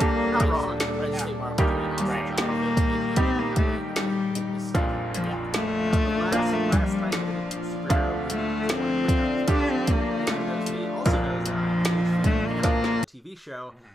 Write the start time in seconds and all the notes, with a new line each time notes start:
Already playing: D2 A#2 D3 G3 A#3 D4 A4
0.00 A#3 D4 G4 A4, kick, closed hi-hat
0.40 D4, kick, closed hi-hat
0.80 A4, snare, closed hi-hat
1.19 D4, closed hi-hat
1.58 D#2 A#2 D#3 G3 A#3 D#4 G4, kick, closed hi-hat
1.98 G3 A#3, closed hi-hat
2.38 A#3 G4, snare, closed hi-hat
2.77 D#4, kick, closed hi-hat
3.16 G3 C4 D#4 G4, kick, closed hi-hat
3.39 A#3
3.56 A3 D#4, kick, closed hi-hat
3.96 G3 G4, snare, closed hi-hat
4.35 D#4, closed hi-hat
4.74 A#1 F2 A#2 F3 D4 F4, kick, closed hi-hat
5.14 F3 A#3, closed hi-hat
5.54 A3 F4, snare, closed hi-hat
5.93 D4, kick, closed hi-hat
6.32 F3 A#3 D4 F4, closed hi-hat
6.52 A3
6.72 G3 D4, kick, closed hi-hat
7.11 F3 F4, snare, closed hi-hat
7.51 D4, closed hi-hat
7.89 D2 D3 F3 A3 D4 F4, kick, closed hi-hat
8.30 A3, closed hi-hat
8.69 C4 F4, snare, closed hi-hat
9.08 D4, kick, closed hi-hat
9.47 F3 D4 F4 G4 A4, kick, closed hi-hat
9.71 C4
9.87 A#3 D4, kick, closed hi-hat
10.27 A3 F4, snare, closed hi-hat
10.66 D4, closed hi-hat
11.05 A#1 F2 A#2 F3 A#3 C4 D4 F4, kick, closed hi-hat
11.13 D4
11.46 F3 A#3, closed hi-hat
11.85 F4, snare, closed hi-hat
12.24 A3 D4, kick, closed hi-hat
12.46 A#3
12.63 F3 A#3 D4 F4, kick, snare, closed hi-hat
12.84 snare